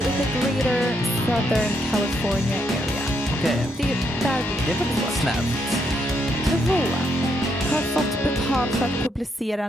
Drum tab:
CC |x-x-x-x---------|x-x-x-x-x-x-x-x-|x-x-x-x-x-x-x-x-|x-x-x-x-x-x-x-x-|
SD |----oo--o-------|----o-------o---|----o-------o---|----oo------o---|
T1 |----------o-----|----------------|----------------|----------------|
T2 |------------o---|----------------|----------------|----------------|
FT |--------------o-|----------------|----------------|----------------|
BD |o-o---o---------|o-----o-o-----o-|o-o-----o-o-----|o-----o-o-----o-|

CC |x-x-x-x-x-x-----|x---x---x---x---|
SD |----oo------o-o-|----o-------o---|
T1 |----------------|----------------|
T2 |----------------|----------------|
FT |----------------|----------------|
BD |o-o---o---------|o-------o-o-----|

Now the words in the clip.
i the greater southern California area. Okej, Det, där blir det är väldigt svårt. snävt. Två, har fått betalt för att publicera